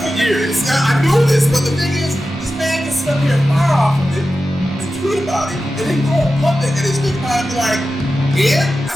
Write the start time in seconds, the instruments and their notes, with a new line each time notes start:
Already playing: picked electric bass C1, distorted electric guitar C2 C3
0.59 picked electric bass C#1, distorted electric guitar C#2 C#3
1.51 picked electric bass F#1, distorted electric guitar F#2 F#3
2.14 picked electric bass C1, distorted electric guitar C2 C3
3.06 picked electric bass C#1, distorted electric guitar C#2 C#3
3.98 picked electric bass F#1, distorted electric guitar F#2 F#3
4.59 picked electric bass C1, distorted electric guitar C2 C3
5.53 picked electric bass C#1, distorted electric guitar C#2 C#3
5.84 picked electric bass C#1, distorted electric guitar C#2 C#3
7.07 picked electric bass C1, distorted electric guitar C2 C3, kick, crash
7.39 crash
7.57 snare
7.69 crash
8.00 picked electric bass C#1, distorted electric guitar C#2 C#3, kick, crash
8.31 snare, crash
8.62 crash